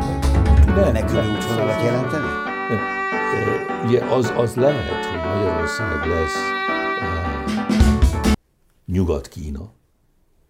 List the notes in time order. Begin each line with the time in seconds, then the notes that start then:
Already playing: E3 A3 C#4 E4 G4 A4 C#5
0.01 C#2, tambourine
0.23 C#2 C#4 E4 A4, clap, tambourine
0.34 E3 A3 C#4 G4, mid tom
0.45 C#2 C#4, floor tom, tambourine
0.57 floor tom
0.68 F#3 A3 D4 F#4
1.01 F#3 A3 D4 E4
1.14 F#4
1.35 F#3 A3 D4 F#4
1.59 E4
1.67 F#3 A3 D4 A4
1.89 F#3 A3 D4 F#4
1.95 E4
2.04 D4
2.23 F#3 A3 D4 F#4
2.45 G3 B3 D4 G4
2.78 G3 B3 D4 G4
3.12 G3 B3 D4 A4
3.45 G3 B3 D4 G4
3.68 G3 B3 D4 G4
4.01 G3 B3 D4 G4
4.24 F#3 A3 D4 F#4
4.58 F#3 A3 D4 E4
4.69 F#4
4.90 F#3 A3 D4 A4
5.15 E4
5.23 F#3 A3 D4 F#4
5.46 F#3 A3 D4 A4
5.59 D4
5.79 F#3 A3 D4 E4
6.01 G3 B3 D4 G4
6.35 G3 B3 D4 G4
6.68 G3 B3 D4 E4
7.01 G3 B3 D4 G4
7.24 G3 B3 D4 G4
7.47 snare
7.57 G3 B3 D4 G4
7.69 snare
7.79 D2 F#3 A3 D4 F#4, kick, snare, closed hi-hat, tambourine
8.02 E2 E4, kick, closed hi-hat, tambourine
8.13 F#3 A3 D4 A4
8.24 D2 D4 F#4 A4, snare, clap, closed hi-hat, tambourine